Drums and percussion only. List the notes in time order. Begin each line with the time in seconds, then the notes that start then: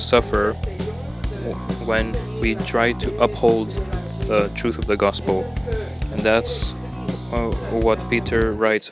0.18 kick, crash
0.34 kick, crash
0.63 kick, crash
0.79 snare, crash
1.09 crash
1.24 kick, crash
1.53 crash
1.69 snare, crash
1.98 kick, crash
2.14 kick, crash
2.44 kick, crash
2.59 snare, crash
2.88 crash
3.03 kick, crash
3.32 crash
3.47 snare, crash
3.77 kick, crash
3.92 kick, crash
4.22 kick, crash
4.38 snare, crash
4.67 crash
4.82 kick, crash
5.11 crash
5.27 snare, crash
5.56 kick, crash
5.72 kick, crash
6.02 kick, crash
6.17 snare, crash
6.48 crash
6.62 kick, crash
6.92 crash
7.08 snare, crash
7.23 snare
7.37 kick, crash
7.52 kick, crash
7.82 kick, crash
7.98 snare
8.12 high tom
8.26 mid tom
8.34 floor tom
8.41 kick, open hi-hat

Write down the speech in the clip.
suffer when we try to uphold the truth of the gospel. And that's uh, what Peter writes